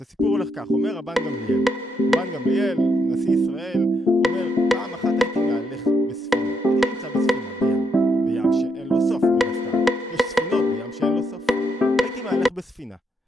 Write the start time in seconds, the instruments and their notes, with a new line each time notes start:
0.19 synth stab A#3 D4 G4
0.69 synth stab A#3 D4 G4
1.16 synth stab A#3 D4 G4, cross-stick
1.48 synth stab A3 C4 G4
1.67 cross-stick
1.99 synth stab A3 C4 G4
2.13 cross-stick
2.45 synth stab A3 C4 G4
2.77 synth stab G3 C4 E4
3.27 synth stab G3 C4 E4
3.74 synth stab G3 C4 E4
4.06 synth stab A3 C4 F4
4.25 cross-stick
4.57 synth stab A3 C4 F4
4.71 cross-stick
5.03 synth stab A3 C4 F4
5.21 cross-stick
5.35 synth stab A#3 D4 G4
5.86 synth stab A#3 D4 G4
6.32 synth stab A#3 D4 G4, cross-stick
6.64 synth stab A3 C4 G4
6.83 cross-stick
7.14 synth stab A3 C4 G4
7.29 cross-stick
7.61 synth stab A3 C4 G4
7.93 synth stab G3 C4 E4
8.44 synth stab G3 C4 E4
8.90 synth stab G3 C4 E4
9.22 synth stab A3 C4 F4
9.41 cross-stick
9.73 synth stab A3 C4 F4
9.87 cross-stick
10.20 cross-stick
10.37 cross-stick
10.52 synth stab A#3 D4 G4
11.02 synth stab A#3 D4 G4
11.48 synth stab A#3 D4 G4, cross-stick
11.81 synth stab A3 C4 G4
11.99 cross-stick
12.31 synth stab A3 C4 G4
12.45 cross-stick